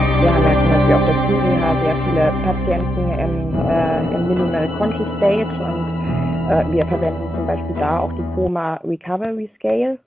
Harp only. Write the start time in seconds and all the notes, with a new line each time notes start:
Already playing: C3 D#4
0.14 C4
0.56 C3
0.97 C3
1.41 C3
1.84 C3
2.26 C3
2.69 C4
3.12 C3
3.54 E2
3.96 E2
4.38 E2
4.80 E2
5.23 E2
5.65 E2
6.08 E2
6.50 E2
6.92 E2
7.34 E2
7.76 E2
8.19 E2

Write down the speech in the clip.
wir haben ja zum Beispiel auf der Frühreha sehr viele Patienten im, äh, im Minimal Conscious State und wir verwenden zum Beispiel da auch die Coma Recovery Scale.